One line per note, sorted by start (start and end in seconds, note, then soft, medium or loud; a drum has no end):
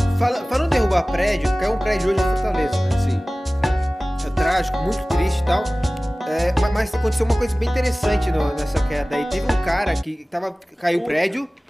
0.00 0.26 F#2 loud
0.00 2.16 F#3 medium
0.00 1.08 A#3 medium
0.00 0.34 C#4 medium
0.00 0.71 F#4 medium
0.17 shaker soft
0.35 1.08 C#4 medium
0.53 0.99 C#2 medium
0.53 shaker medium
0.71 1.43 F#4 medium
0.71 kick medium
0.71 cross-stick medium
0.71 shaker medium
0.90 shaker soft
1.07 1.53 F#1 medium
1.07 1.81 C#4 medium
1.27 shaker medium
1.44 2.17 F#4 medium
1.44 kick medium
1.44 shaker medium
1.62 2.08 F#1 medium
1.62 shaker soft
1.81 2.54 C#4 medium
2.00 shaker medium
2.17 2.63 F#1 loud
2.17 5.10 F#3 medium
2.17 3.63 F#4 medium
2.17 kick loud
2.17 shaker medium
2.36 shaker soft
2.54 2.73 B3 medium
2.72 3.18 F#2 loud
2.72 3.26 C#4 soft
2.72 shaker medium
2.91 4.00 A#3 medium
2.91 kick medium
2.91 shaker medium
3.09 shaker soft
3.27 4.00 C#4 medium
3.45 3.91 C#2 medium
3.45 shaker medium
3.64 4.36 F#4 medium
3.64 kick loud
3.64 cross-stick medium
3.64 shaker medium
3.82 shaker soft
4.00 4.46 F#1 medium
4.00 4.74 C#4 medium
4.19 shaker medium
4.37 5.10 F#4 medium
4.37 kick medium
4.37 shaker soft
4.42 shaker soft
4.46 shaker soft
4.51 shaker soft
4.55 5.01 F#1 medium
4.55 shaker soft
4.74 5.46 C#4 medium
4.92 shaker medium
5.10 5.56 C#2 medium
5.10 8.03 F3 medium
5.10 6.56 G#4 medium
5.10 kick loud
5.10 shaker medium
5.29 shaker soft
5.47 6.20 B3 medium
5.65 6.11 G#1 medium
5.65 shaker medium
5.83 6.20 C#4 medium
5.83 kick loud
5.83 shaker medium
6.02 shaker soft
6.20 6.93 B3 medium
6.38 6.84 B1 medium
6.38 shaker medium
6.57 7.29 G#4 medium
6.57 kick loud
6.57 cross-stick medium
6.57 shaker medium
6.75 shaker soft
6.93 7.39 C#2 medium
6.93 7.67 B3 medium
7.12 shaker medium
7.30 8.03 G#4 medium
7.30 kick medium
7.30 shaker medium
7.48 7.94 C#2 medium
7.48 shaker soft
7.67 8.43 B3 medium
7.85 shaker medium
8.03 8.49 B1 loud
8.03 10.03 D#3 medium
8.03 9.48 F#4 medium
8.03 kick loud
8.03 shaker medium
8.21 shaker soft
8.40 9.12 C#4 medium
8.58 9.04 F#1 medium
8.58 shaker medium
8.76 9.12 B3 medium
8.76 kick loud
8.76 shaker medium
8.95 shaker soft
9.13 9.31 B3 medium
9.31 9.77 F#1 medium
9.31 9.85 C#4 soft
9.31 shaker medium
9.49 10.03 F#4 medium
9.49 kick loud
9.49 cross-stick medium
9.49 shaker medium
9.68 shaker soft
9.86 10.03 B1 medium
9.86 10.03 C#4 medium
9.95 shaker medium